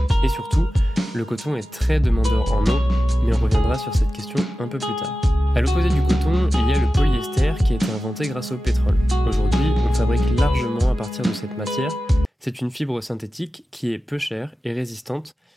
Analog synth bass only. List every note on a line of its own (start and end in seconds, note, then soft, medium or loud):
0.10 0.29 F#1 loud
1.81 2.42 B1 medium
2.46 2.64 F#1 medium
2.66 3.48 B1 loud
3.52 3.72 C#2 loud
5.23 6.91 C#2 medium
6.95 7.15 F#1 loud
8.66 9.27 B1 medium
9.31 9.49 F#1 medium
9.51 10.33 B1 loud
10.38 10.58 C#2 loud
12.10 12.25 C#2 medium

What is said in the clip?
Et surtout, le coton est très demandeur en eau, mais on reviendra sur cette question un peu plus tard. À l'opposé du coton, il y a le polyester qui a été inventé grâce au pétrole. Aujourd'hui, on fabrique largement à partir de cette matière. C'est une fibre synthétique qui est peu chère et résistante,